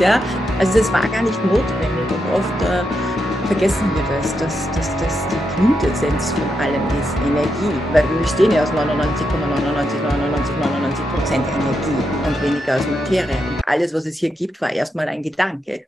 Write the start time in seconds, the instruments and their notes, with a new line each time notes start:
Already playing: fingered electric bass B1, overdriven electric guitar B2 G#3, tonewheel organ B3
0.20 fingered electric bass B1, overdriven electric guitar B2 G#3, tonewheel organ D#3 A3 C#4, ride
0.48 fingered electric bass B1, overdriven electric guitar B2 F#3, kick, ride
0.75 overdriven electric guitar B2 F#3, kick, ride
1.02 fingered electric bass B1, overdriven electric guitar B2 F#3, snare, ride
1.28 fingered electric bass A2, overdriven electric guitar B2 F#3, ride
1.55 fingered electric bass B1, overdriven electric guitar B2 F#3, tonewheel organ D5, kick, ride
1.71 tonewheel organ B4
1.81 fingered electric bass B1, overdriven electric guitar B2 F#3, tonewheel organ D5, kick, ride
1.97 tonewheel organ B4
2.08 fingered electric bass F#2, overdriven electric guitar B2 G#3, tonewheel organ A4, snare, ride
2.23 tonewheel organ F#4
2.35 fingered electric bass B1, overdriven electric guitar B2 G#3, tonewheel organ D#3 A3 C#4 A4, ride
2.48 tonewheel organ F#4
2.61 fingered electric bass B1, overdriven electric guitar B2 F#3, tonewheel organ D4, kick, snare
2.89 fingered electric bass B1, overdriven electric guitar B2 F#3, tonewheel organ B3, snare
3.16 fingered electric bass B1, overdriven electric guitar B2 F#3, snare
3.30 snare
3.43 fingered electric bass G#1, overdriven electric guitar B2 F#3, snare
3.57 snare
3.68 fingered electric bass F#1, overdriven electric guitar F#2 C#3, tonewheel organ E3 G#3 A#3, kick, crash
3.94 fingered electric bass F#1, overdriven electric guitar F#2 C#3, kick, ride
4.22 fingered electric bass F#1, overdriven electric guitar F#2 D#3, snare, ride
4.49 fingered electric bass F#1, overdriven electric guitar F#2 D#3, ride
4.75 fingered electric bass F#1, overdriven electric guitar F#2 C#3, kick, ride
5.02 overdriven electric guitar F#2 C#3, tonewheel organ A4, kick, ride
5.16 tonewheel organ F#4
5.29 fingered electric bass F#1, overdriven electric guitar F#2 C#3, tonewheel organ D4, snare, ride
5.42 tonewheel organ E4
5.55 fingered electric bass F#1, overdriven electric guitar F#2 C#3, tonewheel organ A4, ride
5.70 tonewheel organ F#4
5.82 fingered electric bass E1, overdriven electric guitar E2 B2, tonewheel organ F#3 G#3 D4, kick, ride
5.98 tonewheel organ E4
6.08 fingered electric bass E1, overdriven electric guitar E2 B2, tonewheel organ B4, kick, ride
6.25 tonewheel organ F#4
6.35 fingered electric bass B1, overdriven electric guitar E2 C#3, snare, ride
6.40 tonewheel organ D4
6.52 tonewheel organ E4
6.62 fingered electric bass E1, overdriven electric guitar E2 C#3, ride
6.66 tonewheel organ E4
6.88 fingered electric bass E1, overdriven electric guitar E2 B2, kick, ride
7.16 fingered electric bass E1, overdriven electric guitar E2 B2, kick, ride
7.43 fingered electric bass E1, overdriven electric guitar E2 B2, snare, ride
7.69 fingered electric bass E1, overdriven electric guitar E2 B2, ride
7.96 fingered electric bass B1, overdriven electric guitar B2 F#3, kick, ride
8.23 fingered electric bass B1, overdriven electric guitar B2 F#3, tonewheel organ D#3 A3 C#4, kick, ride
8.50 fingered electric bass B1, overdriven electric guitar B2 G#3, snare, ride
8.74 fingered electric bass B1, overdriven electric guitar B2 G#3, tonewheel organ A#4, ride
8.78 tonewheel organ B4
9.03 fingered electric bass B1, overdriven electric guitar B2 F#3, tonewheel organ D#3 A3 C#4, kick, ride
9.29 overdriven electric guitar B2 F#3, tonewheel organ B4, kick, ride
9.46 tonewheel organ A4
9.56 fingered electric bass B1, overdriven electric guitar B2 F#3, tonewheel organ G#4 A4, snare, ride
9.82 fingered electric bass A2, overdriven electric guitar B2 F#3, ride
10.09 fingered electric bass B1, overdriven electric guitar B2 F#3, tonewheel organ D#3 A3 C#4, kick, ride
10.37 fingered electric bass B1, overdriven electric guitar B2 F#3, kick, ride
10.63 fingered electric bass F#2, overdriven electric guitar B2 G#3, snare, ride
10.90 fingered electric bass B1, overdriven electric guitar B2 G#3, ride
11.15 fingered electric bass F#1, overdriven electric guitar F#2 C#3, tonewheel organ E3 C#5, kick, snare
11.19 tonewheel organ G#3 A#3 D5
11.33 tonewheel organ A4, snare
11.44 fingered electric bass F#1, overdriven electric guitar F#2 C#3, tonewheel organ F#4
11.57 tonewheel organ F4, snare
11.71 fingered electric bass F#1, overdriven electric guitar F#2 C#3, tonewheel organ E4, snare
11.82 tonewheel organ D4
11.96 fingered electric bass F#1, overdriven electric guitar F#2 C#3, tonewheel organ F#3 B3, snare
12.12 snare
12.24 fingered electric bass B1, overdriven electric guitar B2 B3, lead electric guitar A5, kick, crash
12.51 muted overdriven electric guitar stroke, muted fingered electric bass stroke, ride
12.77 fingered electric bass D2, overdriven electric guitar D3 D4, lead electric guitar F#5, snare, ride
13.05 fingered electric bass B1, overdriven electric guitar B2, ride
13.30 fingered electric bass B1, overdriven electric guitar B2 B3, lead electric guitar F#5, kick, ride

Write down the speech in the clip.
Ja, also es war gar nicht notwendig und oft äh, vergessen wir das, dass, dass das die Quintessenz von allem ist, Energie, weil wir bestehen ja aus 99,99, 99, 99 Prozent Energie und weniger als Materie. Und alles, was es hier gibt, war erstmal ein Gedanke.